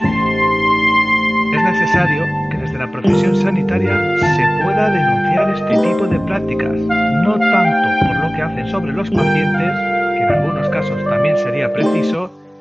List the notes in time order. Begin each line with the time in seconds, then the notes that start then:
Already playing: A3 D#4 G4 C5
0.04 A1 C6
1.57 A5
1.94 G1
2.52 D#2
3.04 G1 G3 F4
3.10 A4 A#4
3.66 G2
3.85 F5
3.94 G1
4.22 G1 A5
4.61 G5
5.37 D#5
5.70 A3 D#4
5.75 G4 B4
5.85 C5
6.11 A1
6.89 F5
7.40 F5
7.64 G5
8.02 A1
9.12 G1 G3 F4
9.17 A4 A#4 G5
9.54 F5
9.74 F1
10.29 G1 D5
10.68 C5
11.06 D5
11.78 A3 D#4
11.83 G4 C5